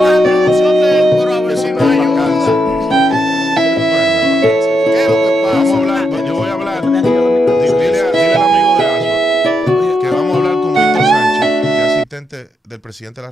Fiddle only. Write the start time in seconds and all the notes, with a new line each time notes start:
Already playing: D#5
0.25 D5
0.47 D#5
2.91 G5
3.13 A5
3.57 E5
3.78 E5
4.42 C#5
8.14 E5
8.35 G#5
8.80 E5
9.03 E5
9.46 D5
10.75 F#5
10.97 A5
11.42 E5
11.63 E5